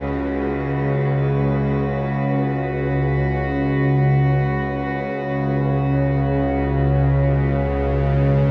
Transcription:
0.00 8.51 C#2 medium
0.00 6.28 C#3 medium
0.00 8.51 C#3 medium
0.00 6.28 G#3 medium
0.00 8.51 F#4 medium
0.00 8.51 B4 medium
6.31 8.51 C#2 medium
7.23 8.51 B2 medium

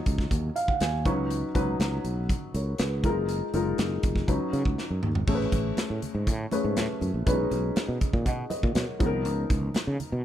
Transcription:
0.00 1.05 F#3 medium
0.00 1.06 D#4 medium
0.00 1.07 F4 medium
0.00 1.07 C#5 medium
0.00 1.07 D#5 soft
0.00 0.68 F#5 medium
0.06 0.24 C#2 medium
0.06 kick medium
0.06 closed hi-hat medium
0.18 kick medium
0.18 snare soft
0.31 0.49 D#2 medium
0.31 kick medium
0.31 closed hi-hat medium
0.56 0.67 F5 medium
0.56 closed hi-hat medium
0.68 0.80 F#5 medium
0.68 kick medium
0.80 1.06 D#2 medium
0.80 1.04 G#5 medium
0.80 snare loud
0.80 closed hi-hat medium
1.05 1.42 C#2 medium
1.05 1.45 F#3 medium
1.05 1.45 C#4 medium
1.05 1.45 D#4 medium
1.05 1.45 B4 medium
1.05 1.29 C#6 medium
1.05 kick loud
1.05 closed hi-hat medium
1.30 closed hi-hat medium
1.55 1.73 C#2 medium
1.55 2.19 F#3 medium
1.55 2.20 C#4 medium
1.55 2.20 D#4 medium
1.55 2.20 B4 loud
1.55 kick medium
1.55 closed hi-hat medium
1.79 1.98 C#2 medium
1.79 snare loud
1.79 closed hi-hat medium
2.04 2.32 B1 medium
2.04 closed hi-hat medium
2.29 kick medium
2.29 closed hi-hat medium
2.54 2.73 C#2 medium
2.54 2.79 A#4 medium
2.54 2.78 C#5 medium
2.54 closed hi-hat medium
2.78 3.05 C#2 medium
2.78 3.27 G#4 medium
2.78 3.26 B4 medium
2.78 snare loud
2.78 closed hi-hat medium
3.04 3.40 F#1 medium
3.04 3.44 G#3 medium
3.04 3.44 D#4 medium
3.04 3.44 F4 medium
3.04 3.44 A#4 medium
3.04 kick loud
3.04 closed hi-hat medium
3.29 closed hi-hat medium
3.54 3.72 F#1 medium
3.54 4.18 G#3 medium
3.54 4.18 D#4 medium
3.54 4.18 F4 medium
3.54 4.19 A#4 medium
3.54 closed hi-hat medium
3.78 3.97 F#1 medium
3.78 snare loud
3.78 closed hi-hat medium
4.03 4.22 F1 medium
4.03 kick medium
4.03 closed hi-hat medium
4.16 kick medium
4.16 snare soft
4.28 4.37 C#2 medium
4.28 5.08 F#3 medium
4.28 5.08 C#4 medium
4.28 5.08 D#4 medium
4.28 5.08 B4 medium
4.28 kick medium
4.28 closed hi-hat medium
4.53 4.62 C#3 medium
4.53 closed hi-hat medium
4.65 4.75 C#2 medium
4.65 kick medium
4.78 snare medium
4.90 5.00 F#2 medium
5.03 5.12 D#2 medium
5.03 mid tom medium
5.15 5.25 G#1 medium
5.15 floor tom medium
5.27 5.46 A1 loud
5.27 5.92 A3 medium
5.27 5.92 C#4 medium
5.27 5.92 G#4 medium
5.27 5.34 A4 medium
5.27 kick loud
5.27 crash medium
5.35 5.96 B4 medium
5.41 snare soft
5.52 5.71 A1 medium
5.52 kick medium
5.52 closed hi-hat medium
5.52 muted conga medium
5.77 muted fretless electric bass stroke soft
5.77 snare loud
5.77 closed hi-hat medium
5.77 high conga medium
5.90 5.99 A2 medium
6.02 closed hi-hat medium
6.02 low conga medium
6.15 6.27 G#2 medium
6.27 6.45 A2 medium
6.27 kick medium
6.27 closed hi-hat medium
6.27 muted conga soft
6.51 7.00 A3 medium
6.51 7.00 C#4 medium
6.51 7.00 G#4 medium
6.51 7.01 B4 medium
6.51 closed hi-hat medium
6.51 muted conga soft
6.64 6.77 G#2 medium
6.77 6.86 A2 loud
6.77 snare loud
6.77 closed hi-hat medium
6.77 high conga medium
7.01 7.11 F#2 medium
7.01 closed hi-hat medium
7.01 high conga medium
7.14 7.23 A#1 medium
7.26 7.45 B1 loud
7.26 7.91 G#3 medium
7.26 7.91 C#4 medium
7.26 7.33 D4 medium
7.26 7.91 B4 medium
7.26 kick loud
7.26 closed hi-hat medium
7.33 7.94 D#4 medium
7.51 7.69 B1 medium
7.51 closed hi-hat medium
7.51 muted conga medium
7.76 muted fretless electric bass stroke soft
7.76 snare loud
7.76 closed hi-hat medium
7.76 high conga medium
7.88 7.98 B2 medium
8.01 kick medium
8.01 closed hi-hat medium
8.01 low conga medium
8.13 8.26 A#2 medium
8.13 kick medium
8.26 8.44 B2 medium
8.26 8.48 D#5 soft
8.26 8.50 F#5 medium
8.26 kick medium
8.26 closed hi-hat medium
8.26 muted conga soft
8.50 8.74 B4 medium
8.50 8.74 D#5 medium
8.50 closed hi-hat medium
8.50 muted conga medium
8.63 8.72 A#2 medium
8.63 kick medium
8.75 8.85 B2 medium
8.75 9.05 A#4 medium
8.75 9.23 C#5 medium
8.75 snare loud
8.75 closed hi-hat medium
8.75 high conga medium
8.99 9.13 C#2 medium
8.99 9.79 F3 medium
8.99 9.80 B3 medium
8.99 9.80 D#4 medium
8.99 9.06 G#4 medium
8.99 kick loud
8.99 closed hi-hat medium
8.99 high conga medium
9.06 9.83 A#4 loud
9.13 9.25 C2 medium
9.25 9.44 C#2 loud
9.25 closed hi-hat medium
9.50 9.68 C#2 loud
9.50 kick medium
9.50 closed hi-hat medium
9.50 muted conga medium
9.74 muted fretless electric bass stroke soft
9.74 snare loud
9.74 closed hi-hat medium
9.74 high conga medium
9.87 9.96 C#3 loud
10.00 closed hi-hat medium
10.00 low conga medium
10.12 10.21 B2 medium

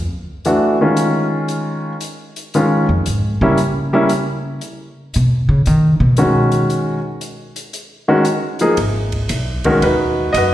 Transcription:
0.45 0.76 E3 medium
0.45 0.76 A3 medium
0.45 0.77 D4 soft
0.45 0.77 F#4 medium
0.45 closed hi-hat soft
0.81 1.91 D#3 medium
0.81 1.92 G#3 medium
0.81 1.92 C#4 medium
0.81 1.92 F4 medium
0.97 closed hi-hat medium
1.48 closed hi-hat soft
2.01 closed hi-hat medium
2.36 closed hi-hat soft
2.54 2.85 D#3 medium
2.54 2.85 G#3 medium
2.54 2.86 C#4 medium
2.54 2.86 F4 medium
2.54 closed hi-hat soft
2.89 3.05 F2 medium
3.06 3.40 G#2 medium
3.06 closed hi-hat medium
3.41 4.58 C#3 medium
3.41 3.56 G3 medium
3.41 3.57 A#3 medium
3.41 3.57 C#4 medium
3.41 3.57 E4 medium
3.57 closed hi-hat soft
3.93 4.08 G3 medium
3.93 4.08 A#3 medium
3.93 4.09 C#4 medium
3.93 4.08 E4 medium
4.09 closed hi-hat medium
4.61 closed hi-hat soft
5.14 5.48 B2 medium
5.14 closed hi-hat medium
5.49 5.65 C#3 medium
5.66 6.00 D#3 loud
5.66 closed hi-hat soft
6.00 6.66 B2 medium
6.17 6.97 D#3 medium
6.17 6.98 G#3 soft
6.17 6.97 C#4 medium
6.17 6.98 F#4 medium
6.17 closed hi-hat soft
6.52 closed hi-hat soft
6.70 closed hi-hat soft
7.21 closed hi-hat medium
7.56 closed hi-hat soft
7.73 closed hi-hat soft
8.08 8.24 D#3 medium
8.08 8.24 G#3 medium
8.08 8.24 C#4 medium
8.08 8.24 F#4 medium
8.25 closed hi-hat medium
8.59 8.76 F3 medium
8.59 8.76 A#3 medium
8.59 8.76 D#4 medium
8.59 8.77 G#4 medium
8.59 closed hi-hat soft
8.77 9.28 G#1 medium
8.77 kick soft
8.77 ride medium
9.12 kick medium
9.12 ride soft
9.29 9.80 B1 medium
9.29 kick soft
9.29 hi-hat pedal medium
9.29 ride medium
9.64 9.80 D#3 medium
9.64 9.81 G#3 medium
9.64 9.81 C#4 medium
9.64 9.81 F#4 medium
9.64 9.83 A#4 medium
9.64 kick medium
9.64 ride soft
9.82 10.33 D#2 medium
9.82 10.54 D#4 medium
9.82 10.36 F#4 medium
9.82 10.35 B4 medium
9.82 kick soft
9.82 ride medium
10.33 10.54 F#2 medium
10.33 10.54 D#5 medium
10.33 kick soft
10.33 hi-hat pedal medium
10.33 ride medium
10.37 10.54 F#4 medium
10.37 10.54 B4 medium

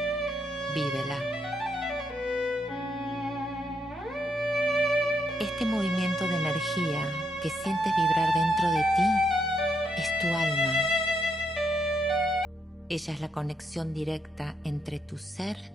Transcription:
0.00 0.28 D5 medium
0.28 1.19 C#5 medium
1.20 1.34 D5 medium
1.33 1.44 E5 soft
1.44 1.53 F#5 medium
1.52 1.60 G5 medium
1.60 1.68 A5 medium
1.66 1.74 G5 soft
1.74 1.82 F#5 medium
1.82 1.91 E5 medium
1.90 2.00 D5 medium
2.00 2.11 C#5 soft
2.10 2.73 B4 medium
2.73 4.08 C#4 medium
4.10 5.28 D5 medium
5.29 7.67 C#5 medium
7.67 8.75 A5 medium
8.76 9.30 G5 medium
9.31 9.58 F#5 medium
9.58 9.86 D5 medium
9.85 11.55 E5 medium
11.57 12.10 D5 medium
12.09 12.42 F#5 medium

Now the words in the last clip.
Vívela. Este movimiento de energía que sientes vibrar dentro de ti es tu alma ella es la conexión directa entre tu ser